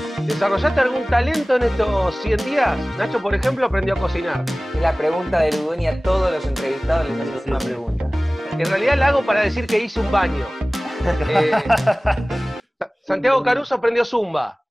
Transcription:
Already playing: analog polysynth A#3 D#4 F4 A#4
0.05 muted clean electric guitar stroke
0.18 analog synth bass D#3, clean electric guitar F4
0.30 analog polysynth A#3 D#4 F4 A#4, clean electric guitar D#4, snare, clap
0.44 muted clean electric guitar stroke
0.57 analog synth bass D#2
0.70 clean electric guitar F4
0.96 clean electric guitar F4
1.09 analog synth bass D#2, muted clean electric guitar stroke
1.22 clean electric guitar A#3
1.35 clean electric guitar A#3, snare, clap
1.61 analog synth bass C2, analog polysynth C4 D#4 G4 A#4, muted clean electric guitar stroke
1.74 clean electric guitar C4
1.87 analog synth bass C2, clean electric guitar C4
2.13 muted clean electric guitar stroke
2.26 analog synth bass C2, clean electric guitar D#4
2.39 analog polysynth C4 D#4 G4 A#4, clean electric guitar C4, snare, clap
2.53 muted clean electric guitar stroke
2.65 analog synth bass C2
2.78 clean electric guitar D#4
2.91 analog synth bass C3
3.05 clean electric guitar D#4
3.18 muted clean electric guitar stroke
3.31 analog synth bass C2, clean electric guitar C4
3.43 analog synth bass C3, clean electric guitar C4, snare, clap
3.57 muted clean electric guitar stroke
3.70 analog synth bass C2
3.83 analog synth bass B1, clean electric guitar A#3
3.96 analog synth bass C2, analog polysynth C4 D#4 F4 A4, clean electric guitar F4
4.22 muted clean electric guitar stroke
4.35 analog synth bass C3, clean electric guitar F4
4.48 analog polysynth C4 D#4 F4 A4, clean electric guitar D#4, snare, clap
4.61 muted clean electric guitar stroke
4.74 analog synth bass C2
4.87 clean electric guitar F4
5.13 clean electric guitar F4
5.26 analog synth bass C2, muted clean electric guitar stroke
5.39 clean electric guitar A3
5.52 clean electric guitar A3, snare, clap
5.78 analog synth bass A1, muted clean electric guitar stroke
5.91 clean electric guitar C4
6.04 analog synth bass A#1, clean electric guitar A#3, analog polysynth C4 D4 F4 A#4
6.31 muted clean electric guitar stroke
6.44 analog synth bass A#1, clean electric guitar C4
6.57 clean electric guitar A#3, analog polysynth C4 D4 F4 A#4, snare, clap
6.70 muted clean electric guitar stroke
6.83 analog synth bass A#1
6.96 clean electric guitar A#3
7.09 analog synth bass A#2
7.22 clean electric guitar D4
7.35 muted clean electric guitar stroke
7.48 analog synth bass A#1, clean electric guitar A#3
7.61 analog synth bass A#2, clean electric guitar C4, snare, clap
7.74 muted clean electric guitar stroke
7.87 analog synth bass A#1
8.00 analog synth bass D2, clean electric guitar C4
8.13 analog synth bass D#2, analog polysynth A#3 D#4 F4 A#4, clean electric guitar D#4
8.39 muted clean electric guitar stroke
8.52 analog synth bass D#3, clean electric guitar F4
8.65 analog polysynth A#3 D#4 F4 A#4, clean electric guitar D#4, snare, clap
8.79 muted clean electric guitar stroke
8.91 analog synth bass D#2
9.05 clean electric guitar F4
9.31 clean electric guitar F4
9.44 analog synth bass D#2, muted clean electric guitar stroke
9.57 clean electric guitar A#3
9.69 clean electric guitar A#3, snare, clap
9.96 analog synth bass C2, analog polysynth C4 D#4 G4 A#4, muted clean electric guitar stroke
10.09 clean electric guitar C4
10.22 analog synth bass C2, clean electric guitar C4
10.48 muted clean electric guitar stroke
10.61 analog synth bass C2, clean electric guitar D#4
10.74 analog polysynth C4 D#4 G4 A4, clean electric guitar C4, snare, clap
10.87 muted clean electric guitar stroke
11.00 analog synth bass C2
11.13 clean electric guitar D#4
11.26 analog synth bass C3
11.39 clean electric guitar D#4
11.52 muted clean electric guitar stroke
11.65 analog synth bass C2, clean electric guitar C4
11.78 analog synth bass C3, clean electric guitar C4, snare, clap
11.91 muted clean electric guitar stroke
12.05 analog synth bass C2
12.17 analog synth bass B1, clean electric guitar A#3
12.30 analog synth bass C2, analog polysynth C4 D#4 F4 A4, clean electric guitar F4
12.57 muted clean electric guitar stroke

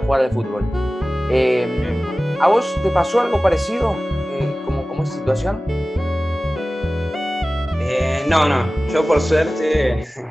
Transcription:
Already playing: grand piano A3 C#4 G#4 B4 C5 C#5 G#5, alto saxophone A4
0.02 fingered electric bass A1
0.32 fingered electric bass A2
0.43 grand piano A3 C#4 G#4 C#5
0.61 fingered electric bass A1, grand piano A3 C#4 G#4 C#5
0.72 fingered electric bass B1, alto saxophone F#4
1.01 fingered electric bass D2, grand piano F#3 D4 E4 C#5, alto saxophone G#4
1.31 alto saxophone A4
1.60 grand piano F#3 D4 E4 C#5
1.78 fingered electric bass D2
1.84 alto saxophone B4
1.89 fingered electric bass E2, alto saxophone A4
2.03 grand piano F#3, alto saxophone G#4
2.07 grand piano D4 E4 G#4
2.12 alto saxophone A4
2.18 fingered electric bass D3, alto saxophone B4
2.36 alto saxophone C#5
2.76 fingered electric bass D2, grand piano F#3 D4 E4 C#5
2.94 grand piano F#3 D4 E4 C#5
3.35 fingered electric bass E2
3.52 fingered electric bass C#2
3.81 fingered electric bass D2
3.93 grand piano F#3 D4 E4 C#5
4.11 fingered electric bass D2
4.40 fingered electric bass D3, grand piano F#3 D4 E4 C#5
4.69 fingered electric bass D2
4.80 muted fingered electric bass stroke
4.98 fingered electric bass D3
5.09 grand piano F#3 D4 E4 C#5
5.27 fingered electric bass A2, grand piano F#3 D4 E4 E5
5.38 fingered electric bass A1
5.67 fingered electric bass D2, alto saxophone A4
5.96 fingered electric bass E2, grand piano G#3 D4 F#4 C#5, alto saxophone C#5
6.44 fingered electric bass D2
6.55 grand piano G#3 D4 F#4 E5, alto saxophone B4
6.83 fingered electric bass E2, grand piano G#3 D4 F#4 C#5
7.13 grand piano G#3 D4 F#4 D5, alto saxophone F#5
7.42 fingered electric bass C#2, alto saxophone E5
7.67 fingered electric bass E2, alto saxophone E5
7.74 alto saxophone D5
8.00 fingered electric bass E2
8.29 fingered electric bass F#2, grand piano A3 E4 F#4 C#5, alto saxophone B4
8.61 alto saxophone A4
8.77 fingered electric bass C#2
8.88 grand piano A3 E4 F#4 C#5
9.16 fingered electric bass E2, grand piano A3 E4 F#4 G#4
9.46 grand piano A3 E4 F#4 C#5
9.74 fingered electric bass C#2

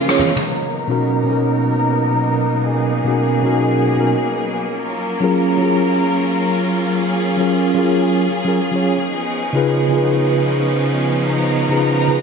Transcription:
Already playing: string section C#3 F3 G#3 A#3 F4
0.06 tine electric piano C#4 F4 G#4, cross-stick
0.11 tine electric piano C#5
0.19 high tom, high conga, cabasa
0.36 mid tom, cabasa
0.47 string section F#3 A#3 B3 D#4 A#4
0.88 tine electric piano B2 C#4 D#4 F#4 A#4
1.24 tine electric piano B2 C#4 D#4
1.30 tine electric piano F#4 A#4
2.64 string section G#4
3.04 tine electric piano B2 C#4 D#4 F#4 A#4
3.42 tine electric piano B2 C#4 D#4 F#4
3.46 tine electric piano A#4
3.96 tine electric piano B2 C#4 D#4 F#4 A#4
4.79 string section C#4 F4 A#4
5.20 tine electric piano F#3 C#4 F4 G#4 A#4
5.57 tine electric piano F#3 C#4 F4
5.63 tine electric piano G#4 A#4
6.96 string section G#4
7.37 tine electric piano F#3 C#4 F4 G#4
7.41 tine electric piano A#4
7.74 tine electric piano F#3 C#4 F4 G#4
7.78 tine electric piano A#4
8.44 tine electric piano F#3 C#4 F4 G#4
8.49 tine electric piano A#4
8.71 tine electric piano F#3 C#4 F4 G#4
8.76 tine electric piano C#5
9.13 string section F3 B3 C#4 D#4
9.53 tine electric piano C#3 D#4 F4 G#4 B4
9.89 tine electric piano C#3 D#4 F4
9.95 tine electric piano G#4 B4
11.29 string section A#5
11.69 tine electric piano C#3 D#4 F4 G#4 B4
12.07 tine electric piano C#3 D#4 F4 G#4 B4

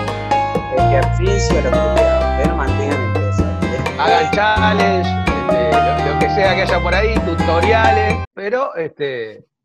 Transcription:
Already playing: upright bass G#1, cuban tres G#4
0.07 steel-string acoustic guitar C#3 D#3 G#3 D#4 F4, high bongo, high conga
0.31 steel-string acoustic guitar G#3 D#4 F4, cuban tres C#5, felt piano G#5, high conga
0.55 high bongo, high conga
0.77 upright bass A#1, steel-string acoustic guitar G#3 D#4 F4, cuban tres F4, felt piano F5, high conga
0.81 steel-string acoustic guitar D#3
1.02 muted steel-string acoustic guitar stroke, high bongo, high conga
1.26 cuban tres A#4, high conga
1.49 upright bass C2, steel-string acoustic guitar F3 A#3 C#4 F4, cuban tres F4, high bongo, low bongo, high conga
1.72 steel-string acoustic guitar A#3 C#4 F4, felt piano D#5, high conga
1.96 steel-string acoustic guitar C3 E3 G3 C4 E4, cuban tres E4, felt piano E5, high bongo, high conga
2.21 steel-string acoustic guitar G3 C4 E4, cuban tres G4, high bongo, high conga
2.44 high bongo, high conga
2.67 upright bass G2, steel-string acoustic guitar E3 G3 C4 E4, cuban tres E5, high bongo
2.91 cuban tres C5, muted steel-string acoustic guitar stroke, high bongo, high conga
3.15 cuban tres E5, high bongo, high conga
3.38 upright bass F2, steel-string acoustic guitar E3 G3 C4 E4, low bongo, high conga
3.62 steel-string acoustic guitar E3 G3 C4 E4, cuban tres C5, low bongo, high conga
3.78 low conga
3.86 steel-string acoustic guitar F3 G3 C4 G4, high bongo, high conga, claves
4.08 steel-string acoustic guitar C4 G4, cuban tres F5, felt piano G5, high conga
4.12 steel-string acoustic guitar G3
4.33 high bongo, high conga, claves
4.56 upright bass F#2, steel-string acoustic guitar G3 C4 G4, cuban tres C#4, high conga
4.78 felt piano F5, muted steel-string acoustic guitar stroke, high bongo, high conga
5.04 cuban tres F#4, high conga
5.26 upright bass D#2, steel-string acoustic guitar F#3 G#3 C#4 F#4, cuban tres C#4, high bongo, low bongo, high conga, claves
5.49 steel-string acoustic guitar G#3 C#4 F#4, felt piano D#5, high conga
5.72 steel-string acoustic guitar D#3 G3 D#4 F4, cuban tres D#4, felt piano F5, high bongo, high conga
5.97 steel-string acoustic guitar G3 D#4 F4, cuban tres G4, high bongo, high conga
6.21 high bongo, high conga, claves
6.44 upright bass C2, steel-string acoustic guitar G3 D#4 F4, cuban tres E5, high bongo
6.67 cuban tres C5, muted steel-string acoustic guitar stroke, high bongo, high conga
6.92 cuban tres E5, high conga, claves
7.15 upright bass F2, steel-string acoustic guitar E3 G3 C4 E4, high bongo, low bongo, high conga
7.38 steel-string acoustic guitar E3 G3 C4 E4, cuban tres G#4, high bongo, high conga
7.61 steel-string acoustic guitar C3 F3 G#3 C4 G4, high bongo, high conga, claves
7.84 steel-string acoustic guitar G#3 C4 G4, cuban tres C5, felt piano G5, high conga
8.10 high bongo, high conga, claves

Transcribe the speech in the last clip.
ejercicio, lo que quieran, pero mantengan el peso. Hagan challenge, este, lo, que sea que haya por ahí, tutoriales, pero este,